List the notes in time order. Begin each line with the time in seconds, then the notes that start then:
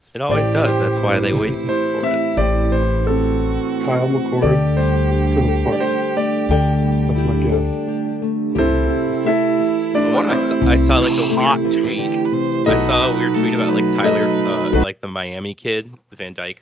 0.29 A1 A2 E4 G4 C5 D5
0.33 G4
0.63 E3 A3 C5
0.67 G4
0.97 C4 E4 G4
1.33 G4
1.68 A3 G4 C5
2.02 C4 E5
2.36 A1 A2 E4 G4 C5 D5
2.70 E3 A3 C5
3.04 C4 F#4 A4
3.09 C4
3.74 A3
4.09 C4
4.41 D2 D3 A3 G4 A4 D5
4.77 G3 A3 C5
5.11 D4 G4
5.46 G4 A4
5.73 D5
5.80 A3 G4 C5
6.15 A3 D4 D5
6.49 D2 D3 A3 G4 A4 D5 G5
6.83 G3 A3
7.15 D4 E4 G4
7.50 D4 G4 A4
7.87 A3 G4
8.21 A3 D4
8.55 C2 C3 C4 E4 G4 A4 C5
8.59 E4
8.73 E4
8.90 E4 G4
9.07 E4
9.24 A3 E4 A4 E5
9.42 G4
9.59 E3 E4
9.76 E4
9.92 A3 G4 D5
9.96 D4
10.10 E4
10.28 A3 C4 E4 C5
10.45 G4
10.61 C2 C3 E4 G4
10.80 E4
10.96 E4 G4
11.13 E4
11.30 A3
11.47 G4
11.65 E3 E4
11.83 E4
11.98 D3 G4
12.17 E4
12.25 B4
12.32 C3 A3 C5
12.51 G4
12.66 B1 B2 F#3 D#4 F#4 A4 B4 D#5
12.85 D#4
13.00 D#4 F#4
13.20 D#4
13.34 A3 A4
13.54 F#4
13.68 F#3 D#4 B4
13.88 D#4
14.03 A3 D#4 F#4 A4 D#5
14.22 D#4
14.39 A3 D#4
14.56 F#4
14.72 B1 B2 F#3 B3 D#4 F#4 A4 B4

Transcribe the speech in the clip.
It always does. That's why they wait for it. Kyle McCord to the Spartans. That's my guess. Ooh. Oh, what I a saw, I saw like a weird tweet. take. I saw a weird tweet about like Tyler, uh, like the Miami kid, Van Dyke